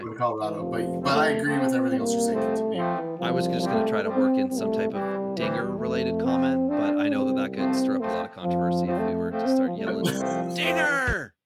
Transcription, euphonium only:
0.40 0.61 E3 medium
0.60 1.01 F3 medium
1.02 1.13 F3 medium
1.14 1.44 A3 medium
1.45 1.57 A3 medium
1.58 1.88 C4 medium
1.90 1.95 C4 medium
1.99 2.34 A#3 medium
2.32 2.76 A3 medium
2.75 2.95 F3 medium
2.96 3.17 E3 medium
3.18 3.59 F3 medium
3.60 3.66 F3 medium
3.73 4.03 A3 medium
4.04 4.10 A3 medium
4.16 4.47 C4 medium
4.48 4.60 C4 medium
4.59 4.91 A3 medium
4.92 5.38 G3 medium
5.37 5.59 E3 medium
5.59 5.80 G3 medium
5.78 6.26 A3 medium
6.24 6.70 C4 medium
6.69 7.14 D4 medium
7.12 7.43 C4 medium
7.57 8.02 C4 medium
8.00 8.23 A3 medium
8.43 8.84 F3 medium
8.86 9.00 F3 medium
8.98 9.31 A3 medium
9.32 9.46 A3 medium
9.45 9.68 C4 medium
9.66 9.76 F3 medium
9.77 10.08 A3 medium
10.12 10.20 G3 medium
10.22 10.85 F3 medium
10.86 10.95 E3 medium
11.07 11.13 F3 medium

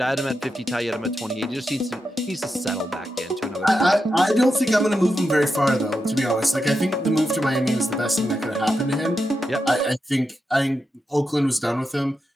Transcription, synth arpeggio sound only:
0.17 0.23 D5 medium
0.30 0.39 B3 loud
0.55 0.60 D5 medium
0.67 0.76 B3 medium
0.92 0.98 D5 medium
1.05 1.14 B3 loud
1.30 1.35 D5 medium
1.42 1.51 B3 loud
1.67 1.73 D5 medium
1.80 1.89 B3 loud
2.05 2.10 D5 medium
2.17 2.26 B3 loud
2.42 2.48 D5 medium
2.55 2.64 B3 loud
2.67 2.76 B3 loud
2.80 2.92 D5 loud
2.92 3.04 B5 medium
3.17 3.26 B4 medium
3.30 3.35 F#4 medium
3.42 3.48 C#4 medium
3.55 3.60 C#5 medium
3.67 3.77 A3 medium
3.80 3.85 C#4 medium
3.92 3.98 C#5 medium
4.05 4.14 A3 medium
4.17 4.23 C#4 medium
4.30 4.35 C#5 medium
4.42 4.48 C#4 medium
4.55 4.60 C#5 medium
4.67 4.76 A3 medium
4.80 4.85 C#4 medium
4.92 4.98 C#5 medium
5.05 5.14 A3 medium
5.17 5.23 C#4 medium
5.30 5.35 C#5 medium
5.42 5.48 C#4 medium
5.55 5.60 C#5 medium
5.67 5.76 A3 loud
5.80 5.85 C#4 medium
5.92 5.98 C#5 medium
6.05 6.14 A3 loud
6.17 6.23 C#4 medium
6.30 6.35 C#5 medium
6.42 6.48 C#4 medium
6.55 6.60 C#5 medium
6.67 6.77 A3 loud
6.80 6.85 C#4 medium
6.92 6.98 C#5 medium
7.05 7.14 A3 loud
7.17 7.23 C#4 medium
7.30 7.35 C#5 medium
7.42 7.48 C#4 medium
7.55 7.60 C#5 medium
7.67 7.76 A3 loud
7.80 7.85 C#4 medium
7.92 7.98 C#4 medium
8.05 8.10 C#5 medium
8.17 8.26 A3 loud
8.30 8.35 C#4 medium
8.42 8.48 C#4 medium
8.55 8.60 C#5 medium
8.67 8.76 A3 loud
8.80 8.85 C#4 medium
8.92 8.98 C#4 medium
9.05 9.10 C#5 medium
9.17 9.26 A3 loud
9.30 9.35 C#4 medium
9.42 9.48 C#4 medium
9.55 9.60 C#5 medium
9.67 9.73 C#4 medium
9.80 9.85 C#5 medium

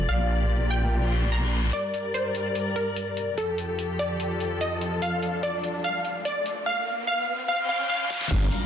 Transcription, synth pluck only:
0.09 0.63 F5 medium
0.70 1.24 G5 medium
1.32 1.67 A#5 medium
1.73 2.08 D5 loud
2.14 2.68 C5 medium
2.76 3.30 A#4 medium
3.38 3.91 A4 medium
3.99 4.53 D5 medium
4.61 4.96 D#5 medium
5.02 5.37 F5 medium
5.43 5.83 D5 medium
5.84 6.19 F5 loud
6.25 6.65 D5 medium
6.66 7.01 F5 loud
7.07 7.42 F5 loud
7.48 7.67 F5 loud
7.69 7.88 F5 loud
7.90 8.09 F5 loud
8.10 8.29 F5 loud

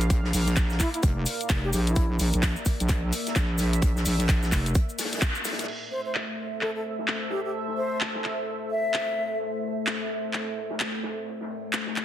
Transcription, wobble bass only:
0.10 0.32 A#1 medium
0.33 0.55 A#1 medium
0.57 0.79 A#1 loud
1.03 1.25 F1 loud
1.50 1.72 F1 loud
1.73 1.95 A#1 medium
1.96 2.18 A#1 loud
2.20 2.31 A#1 loud
2.34 2.55 A#1 loud
2.80 3.11 A#1 medium
3.36 3.81 A#1 loud
3.82 4.04 A#1 loud
4.06 4.27 A#1 medium
4.29 4.51 A#1 loud
4.52 4.74 F1 loud

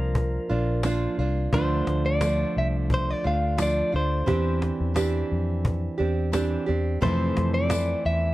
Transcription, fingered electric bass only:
0.00 0.37 C2 medium
0.50 1.06 A#1 medium
1.18 1.46 C2 loud
1.53 1.81 D2 loud
1.87 2.43 D2 loud
2.57 3.13 C2 medium
3.25 3.81 D2 medium
3.94 4.22 D2 medium
4.28 4.70 E2 medium
4.80 5.22 E2 loud
5.32 5.88 F2 medium
6.00 6.56 E2 medium
6.69 6.97 E2 medium
7.02 7.30 F2 loud
7.37 7.93 F2 loud
8.05 8.33 E2 medium

